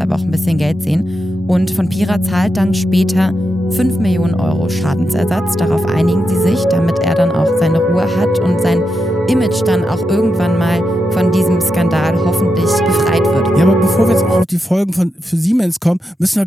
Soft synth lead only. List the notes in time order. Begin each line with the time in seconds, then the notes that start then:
5.14 G#4
6.09 A4
6.54 C#5
7.47 B4
8.40 A4
10.28 A4
12.61 G#4
13.54 A4
14.03 C#5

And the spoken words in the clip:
aber auch ein bisschen Geld sehen. Und von Pira zahlt dann später 5 Millionen Euro Schadensersatz. Darauf einigen sie sich, damit er dann auch seine Ruhe hat und sein Image dann auch irgendwann mal von diesem Skandal hoffentlich befreit wird. Ja, aber bevor wir jetzt auch auf die Folgen von, für Siemens kommen, müssen wir,